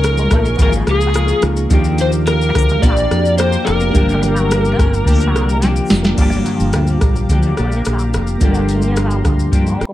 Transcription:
Already playing: C#2 C#3 F3 A#3 D#4 F4 G#4 A#4 F5 A#5 C#6
0.04 cross-stick, closed hi-hat, shaker
0.17 shaker
0.31 A#1, kick, cross-stick, closed hi-hat, shaker
0.45 shaker
0.58 G#1 F3 A#3 F4 G#4, kick, closed hi-hat, shaker
0.63 A#4
0.73 shaker
0.87 C#2 G#4, cross-stick, closed hi-hat, shaker
1.01 shaker
1.14 F3 A#3 F4 G#4, cross-stick, closed hi-hat, shaker
1.28 shaker
1.41 C#2 A#3 D#4 F4 G#4, cross-stick, closed hi-hat, shaker
1.57 shaker
1.69 D#2 D#3 F3 A#3 D4 F4 G4 A#5 D6, kick, closed hi-hat, shaker
1.74 D4 G4
1.84 shaker
1.98 C5, closed hi-hat, shaker
2.12 shaker
2.27 A#4, cross-stick, closed hi-hat, shaker
2.41 shaker
2.55 D2, kick, cross-stick, closed hi-hat, shaker
2.69 shaker
2.82 A#1 F3 A#3 D4 G4 D5, kick, closed hi-hat, shaker
2.97 shaker
3.09 F2 A#3 D4 F4 F#4, cross-stick, closed hi-hat, shaker
3.19 G4
3.25 shaker
3.38 F3 A#3 D4 C5, cross-stick, closed hi-hat, shaker
3.42 G4
3.52 shaker
3.65 F1 A#4, cross-stick, closed hi-hat, shaker
3.80 shaker
3.91 G1 G2 D3 F3 A#3 D4 F4 A#5, kick, closed hi-hat, shaker
3.96 A#3 D4 G4
4.09 shaker
4.23 closed hi-hat, shaker
4.36 shaker
4.51 cross-stick, closed hi-hat, shaker
4.65 shaker
4.79 G1, kick, cross-stick, closed hi-hat, shaker
4.94 shaker
5.05 D2 F3 A#3 D4 G4, kick, closed hi-hat, shaker
5.21 shaker
5.35 C2, cross-stick, closed hi-hat, shaker
5.49 shaker
5.61 F3 A#3 D4 G4, snare, closed hi-hat, shaker
5.76 shaker
5.89 F1 A#3 D4 F4 G4, snare, closed hi-hat, shaker
6.04 snare, shaker
6.14 G1 G2 D3 A#3 D4 F4 G4 D6, kick, closed hi-hat, crash, shaker
6.18 F3 A#3 D4 G4 F5 A#5
6.32 shaker
6.46 closed hi-hat, shaker
6.60 G1, shaker
6.73 D2, cross-stick, closed hi-hat, shaker
6.87 shaker
7.01 A#1, kick, cross-stick, closed hi-hat, shaker
7.16 shaker
7.29 D2 F3 A#3 D4 G4, kick, closed hi-hat, shaker
7.43 shaker
7.57 A#1 F3 A#3 D4 G4, cross-stick, closed hi-hat, shaker
7.72 shaker
7.85 A#1, cross-stick, closed hi-hat, shaker
7.99 shaker
8.14 F1, cross-stick, closed hi-hat, shaker
8.27 shaker
8.38 G1 G2 D3 F3 A#3 D4 F4 C6, kick, closed hi-hat, shaker
8.43 A#3 D4 G4 A4
8.50 A#4
8.54 shaker
8.69 closed hi-hat, shaker
8.82 shaker
8.97 cross-stick, closed hi-hat, shaker
9.11 shaker
9.25 D2, kick, cross-stick, closed hi-hat, shaker
9.39 shaker
9.52 G2 F3 A#3 D4 G4, kick, closed hi-hat, shaker
9.67 shaker
9.80 G1 A#3 D4 G4, cross-stick, closed hi-hat, shaker

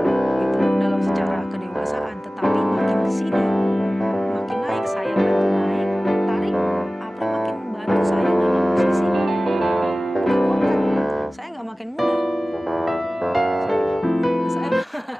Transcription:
0.04 C2 G3 C4 D4 E4 B4
0.59 G3 C4 D4 E4 B4
1.06 E2
1.74 D2
2.42 G#2 G3 C4 D4 E4 A4
2.77 A2 G3 B3 C4 E4 A4
3.32 G2 G3 B3 C4 E4 A4
3.79 A2
4.00 A2
4.13 G2
4.50 B4 G5
4.68 A2 G4 E5
4.85 D5
5.05 E4 C5
5.16 G2 G3 B3 D4 F4 A4
6.05 G3 B3 D4 F4 A4
6.53 F2
7.21 A2
7.87 E2 G3 B3 D4 F4 A4
8.22 F2 G3 C4 E4 F4 A4
8.77 G3 C4 E4 F4 C5
9.14 D4 G4
9.26 G2 E4 A4
9.46 G2 F4 B4
9.60 F2 E4 A4
9.82 C4 F4
10.15 G2
10.26 C2 G3 C4 D4 E4 B4
10.61 C#2 G3 C4 D4 E4 A4
10.95 D2
11.98 B3 E4 F4 D5
12.53 E2
12.66 E2
12.87 E5
13.21 F2
13.34 F#2 F5
13.68 G2 A4
14.03 F3 A3 C4 E4
14.23 B4
14.72 C5

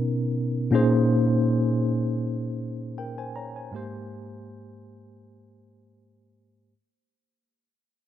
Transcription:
Already playing: B2 B3 C#4 D#4 A#4
0.71 A#2 A#3 C#4 D#4 G#4
0.75 C5
2.98 A#4 G5
3.18 C5 G#5
3.36 C#5 A#5
3.56 C5 G#5
3.71 G#2 G#3 A#3 G4
3.76 C5

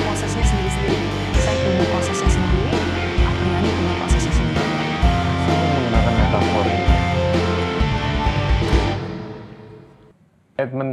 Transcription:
Already playing: G1 G2 D3 G3
0.19 open hi-hat
0.41 B1 B2 F#3 B3, kick, open hi-hat
0.66 open hi-hat
0.88 G1 G2 D3 G3, snare, open hi-hat
1.11 open hi-hat
1.34 F1 F2 C3 F3 C5, kick, crash
1.80 F2 C3 F3, snare, open hi-hat
2.03 F2 C3 F3 G4
2.25 F1 F2 C3 F3 D4, kick, open hi-hat
2.49 F1, kick
2.72 F2 C3 F3 D4, snare, open hi-hat
2.94 F2 C3 F3 F4
3.07 snare
3.17 F1 F2 C3 F3, kick, open hi-hat
3.63 F2 C3 F3, snare, open hi-hat
3.86 F2 C3 F3
4.08 D#2 D#3 A#3 D#4, kick, open hi-hat
4.33 D#2, kick
4.55 D#2 D#3 A#3 D#4 D#5 G5, snare, open hi-hat
4.79 D#3 A#3 D#4 D#5 G5
5.02 F2 C3 F3 C4 F4 A4 D5 F5, kick, open hi-hat
5.23 F3 D5 F5
5.27 C4 F4 A4
5.37 C4 F4 A4
5.48 F2 C3 F3 C4 F4 A4 F5, snare, open hi-hat
5.70 F2 C3 F3 C4 F4 A4
5.93 F2 C3 F3 F5, kick, open hi-hat
6.06 C4 F4 A4
6.17 F2 F3 C4 F4 A4 G5, kick
6.28 C4 F4 A4
6.40 F2 C3 F3 C4 F4 A4, snare, open hi-hat
6.51 C4 F4 A4
6.63 F2 C3 F3 C4 F4 A4
6.69 F5
6.76 C4 F4 A4
6.86 F2 C3 F3 C4 F4 A4 F5, kick, open hi-hat
7.09 F3 C4 F4 A4
7.14 C5
7.21 C4 F4 A4
7.32 F2 C3 F3 C4 F4 A4, snare, open hi-hat
7.56 F2 C3 F3 C4 F4 A4
7.79 D2 D3 A3 D4 A4, kick
7.92 A3 D4 A4, kick
8.02 D2 D3 A3 D4 A4
8.13 A3 D4 A4, kick
8.24 G1 G2 D3 G3 D4 G4 D5, kick
8.36 D4 G4 D5
8.47 G2 D3 G3 D4 G4 D5, kick
8.62 snare
8.71 G1 G2 D3 G3 B3 D4 G4 B4, kick, snare, splash

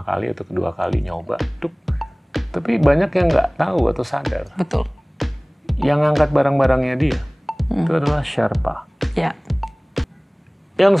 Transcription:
0.93 kick
1.40 kick, snare
1.88 kick
2.01 low woodblock
2.36 kick, snare
2.83 kick
3.20 kick
3.31 kick, snare
3.78 kick
4.26 kick, snare, low woodblock
4.74 kick
5.21 kick, snare
5.69 kick
5.82 low woodblock
6.17 kick, snare
6.64 kick
7.01 kick
7.12 kick, snare
7.49 low woodblock
7.59 kick
8.07 kick, snare, low woodblock
8.55 kick
9.02 kick, snare
9.50 kick
9.63 low woodblock
9.98 kick, snare

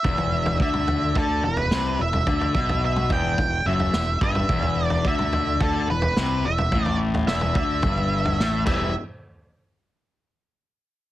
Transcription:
Already playing: E5
0.04 E1 E2, kick, floor tom
0.18 floor tom
0.46 floor tom
0.60 D2 D3 E5, kick
0.73 mid tom
0.88 floor tom
1.15 D2 D3 A4, kick, floor tom
1.44 E1 E2 B4
1.57 floor tom
1.71 C2 C3, snare
1.99 E1 E2 E5
2.13 floor tom, mid tom
2.27 D2 D3, kick, floor tom
2.41 floor tom
2.55 B1 B2, kick
2.69 floor tom
2.85 E5
2.96 mid tom
3.10 E1 E2 G5, kick, floor tom
3.38 E1 E2, kick, floor tom
3.65 F#1 F#2 E5
3.79 floor tom
3.93 E1 E2, snare
4.21 G1 G2 E5, kick
4.35 floor tom, mid tom
4.49 E1 E2, kick, floor tom
4.62 floor tom
4.85 D5
4.90 floor tom
5.05 D2 D3 E5, kick
5.19 mid tom
5.33 floor tom
5.60 D2 D3 A4, kick, floor tom
5.89 E1 E2 B4
6.02 floor tom
6.16 C2 C3, snare
6.45 E1 E2 E5
6.58 floor tom, mid tom
6.72 A1 A2, kick, floor tom
6.85 D5, floor tom
7.14 floor tom
7.27 E1 E2 E5, snare
7.41 floor tom, mid tom
7.55 D2 D3 E5, kick, floor tom
7.82 G1 G2, kick, floor tom, mid tom
7.97 floor tom
8.25 floor tom
8.39 A1 A2, snare
8.67 E1 G3 B3 E4 E5, kick, crash

